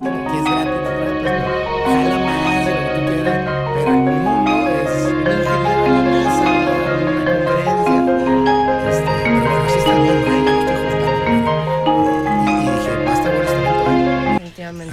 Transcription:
Already playing: marimba C4, grand piano F#5
0.05 double bass C#2, clarinet F#4, string section F#4 D#5, grand piano C#5
0.26 vibraphone D#4, clarinet F#4, grand piano A#5
0.45 clarinet F#4, grand piano F#5, violin D#6
0.66 clarinet F#4, vibraphone C5, grand piano C#5
0.86 marimba C#3, vibraphone D#4, clarinet F#4, grand piano D#5
1.06 clarinet F#4, grand piano C#5
1.25 marimba F#3, clarinet F#4, grand piano C5, vibraphone C5
1.46 marimba C#3, clarinet F#4, grand piano D#5, violin C6
1.66 clarinet F#4, vibraphone A#4, grand piano A#5
1.85 marimba C4, vibraphone F#4, clarinet F#4, grand piano F#5
2.05 clarinet F#4, grand piano C#5
2.25 vibraphone D#4, clarinet F#4, grand piano A#5
2.45 clarinet F#4, grand piano F#5, violin D#6
2.66 clarinet F#4, vibraphone C5, grand piano C#5
2.87 marimba C#3, vibraphone D#4, clarinet F#4, grand piano D#5
3.07 clarinet F#4, grand piano C#5
3.25 marimba F#3, clarinet F#4, grand piano C5, vibraphone C5
3.46 marimba C#3, clarinet F#4, grand piano D#5, violin C6
3.66 clarinet F#4, vibraphone A#4, grand piano A#5
3.86 marimba C4, vibraphone F#4, grand piano F#5
4.06 double bass C#2, string section F4 C5, clarinet F4, grand piano C#5
4.26 vibraphone D#4, clarinet F4, grand piano G#5
4.46 clarinet F4, grand piano F5, violin D#6
4.66 clarinet F4, vibraphone C5, grand piano C#5
4.86 marimba C#3, vibraphone D#4, clarinet F4, grand piano D#5
5.05 clarinet F4, grand piano C#5
5.26 marimba F3, clarinet F4, grand piano C5, vibraphone C5
5.46 marimba C#3, clarinet F4, grand piano D#5, violin C6
5.65 clarinet F4, vibraphone G#4, grand piano G#5
5.86 marimba C4, vibraphone F4, clarinet F4, grand piano F5
6.06 clarinet F4, grand piano C#5
6.25 vibraphone D#4, clarinet F4, grand piano G#5
6.46 clarinet F4, grand piano F5, violin D#6
6.66 clarinet F4, vibraphone C5, grand piano C#5
6.86 marimba C#3, vibraphone D#4, clarinet F4, grand piano D#5
7.07 clarinet F4, grand piano C#5
7.26 marimba F3, clarinet F4, vibraphone C5, grand piano C5
7.46 marimba C#3, clarinet F4, grand piano D#5, violin C6
7.66 clarinet F4, vibraphone G#4, grand piano G#5
7.86 marimba C4, vibraphone F4, grand piano F5
8.06 double bass C#2, string section G#4 A#4, clarinet G#4, grand piano C5
8.26 marimba C4, clarinet G#4, vibraphone G#4, grand piano A#5
8.46 clarinet G#4, grand piano G#5, violin G#6
8.66 clarinet G#4, grand piano C5, vibraphone D#5
8.86 marimba D#3, vibraphone G#4, clarinet G#4, grand piano D#5
9.06 clarinet G#4, grand piano C5, violin A#5
9.25 marimba A#3, clarinet G#4, grand piano A#4, vibraphone D#5
9.45 marimba D#3, clarinet G#4, grand piano D#5, violin C6
9.66 clarinet G#4, vibraphone C5, grand piano A#5
9.86 marimba D#4, clarinet G#4, vibraphone A#4, grand piano G#5
10.06 clarinet G#4, grand piano C5
10.26 marimba C4, vibraphone G#4, clarinet G#4, grand piano A#5
10.46 clarinet G#4, grand piano G#5, violin G#6
10.66 clarinet G#4, grand piano C5, vibraphone D#5
10.86 marimba D#3, vibraphone G#4, clarinet G#4, grand piano D#5
11.06 clarinet G#4, grand piano C5, violin A#5
11.27 marimba A#3, clarinet G#4, grand piano A#4, vibraphone D#5
11.46 marimba D#3, clarinet G#4, grand piano D#5, violin C6
11.66 clarinet G#4, vibraphone C5, grand piano A#5
11.86 marimba D#4, grand piano G#5
12.05 double bass C#2, string section F4 C5, clarinet F4, grand piano C#5
12.26 marimba G#3, vibraphone D#4, clarinet F4, grand piano G#5
12.47 clarinet F4, grand piano F5, violin D#6
12.67 clarinet F4, vibraphone C5, grand piano C#5
12.86 marimba C#3, vibraphone D#4, clarinet F4, grand piano D#5
13.06 clarinet F4, grand piano C#5, violin G#5
13.26 marimba F3, clarinet F4, vibraphone C5, grand piano C5
13.46 marimba C#3, clarinet F4, grand piano D#5, violin C6
13.66 clarinet F4, vibraphone G#4, grand piano G#5
13.86 marimba C4, clarinet F4, vibraphone F4, grand piano F5
14.06 clarinet F4, grand piano C#5
14.26 marimba G#3, vibraphone D#4, clarinet F4, grand piano G#5

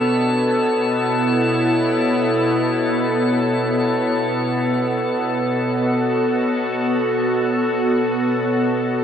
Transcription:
Already playing: ambient pad B2 B3 D4 A4 C#5, synth drone B3, synth texture A4 A5
0.61 ambient pad E4
1.06 ambient pad A4
5.21 ambient pad F#4

